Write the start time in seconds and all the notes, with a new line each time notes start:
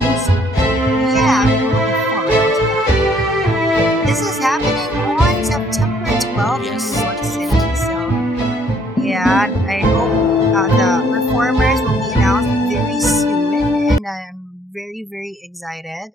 Already playing: C5
0.00 G#4 B4 E5
0.26 A1 G#4 B4, taiko low
0.56 A1 C4 A4 C5 E5, taiko
0.86 taiko low-mid
1.14 A1 E4 A4 C5, taiko low-mid
1.43 A1 A4 C5
1.47 E5
1.72 A1 E4 A4 C5, taiko low-mid
2.30 A1 A4 C5 D5 E5
2.59 A1 A4 C5
2.87 A1 G4 A4 B4 D5, taiko
2.91 G4
3.18 A4, taiko low-mid
3.46 A1 E4 G4 A4, taiko low-mid
3.75 A1 A4 B4 D5
4.04 A1 D4 A4 B4, taiko low-mid
4.62 A1 A4 B4 D5
4.91 A1 D4 G4 A4 B4
5.20 A1 A3 F4 A4 D5 F5, taiko
5.49 E4, taiko low-mid
5.78 A1 F4 A4, taiko low-mid
6.05 A1 B3 A4 D5 F5
6.35 A1 C4 G4 A4 D5, taiko low-mid
6.92 A1 D4 F4 A4 D5 F5
7.22 A1 A4 D5
7.51 A1 E4 G#4 B4 E5, taiko
7.81 taiko low-mid
8.08 A1 B3 D4 E4 G#4, taiko low-mid
8.38 A1 G#4 B4 E5
8.67 A1 A3 C4 A4 C5, taiko low-mid
8.97 taiko high
9.25 A1 A4 C5 E5, taiko high
9.53 A1 A4 C5, taiko low
9.81 A1 A2 E4 A4 C5 A5, taiko, tam-tam
10.11 A1 A2 C5
10.40 A1 A2 C5 E5
10.70 A1 A2 B3 A4 C5
11.01 C4
11.28 A1 A2 C5 E5
11.57 A1 A2 A4 C5, taiko
11.85 A1 A2 A3 C5, taiko mid
12.15 A1 A2 B3 B4, taiko
12.44 A1 A2 B4 D5
12.74 A1 A2 D4 B4 G5
13.02 A1 A2 B4
13.61 A1 A2 B4 G5
13.89 A1 A2 B4, taiko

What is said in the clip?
Tama. So, yeah, I'm, I'm looking forward onto that one. And this is happening on September 12th in New York 12th. City. So, yeah, I hope uh, the performers will be announced very soon. And I'm very, very excited.